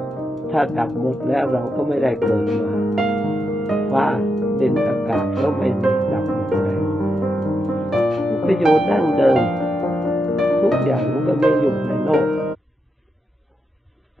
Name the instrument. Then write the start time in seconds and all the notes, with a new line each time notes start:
upright piano
Already playing: C3 A#3 C4 D#4 G4
0.16 D#4
0.43 A#3
0.69 D#3
0.95 A#3
1.20 D#4
1.46 C4
1.72 D#4
1.97 A#3
2.22 G#2 A#4
2.47 A#3
2.73 G#3
2.98 A#3 F5
3.24 D#3
3.48 A#3
3.69 G#3 D#5
3.94 A#3
4.18 G#3
4.42 A#3
4.67 D#3
4.76 D5
4.90 A#3
5.13 G2 D#5
5.37 C4
5.60 G3
5.83 C4 C5
6.08 D#3
6.28 C4
6.52 G2 A#4
6.76 D#3
7.00 G3
7.22 C4
7.45 D#3
7.69 C4
7.92 A#2 D5
8.18 D4
8.43 F3
8.65 D4 G5
8.90 A#3
9.13 D4
9.29 G5
9.36 F3 F5
9.60 D4
9.83 F3
10.05 D4
10.28 A#3
10.38 D5
10.50 D4
10.72 C3 D#5
10.96 D#4
11.19 D#3
11.42 D#4 C5
11.67 G3
11.90 D#4
12.14 D#3 A#4
12.37 D#4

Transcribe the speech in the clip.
ถ้าดับหมดแล้วเราก็ไม่ได้เกิดมาฟ้าดินอากาศก็ไม่มีดับหมดแล้วมันก็อยู่ดั้งเดิมทุกอย่างมันก็มีอยู่ในโลก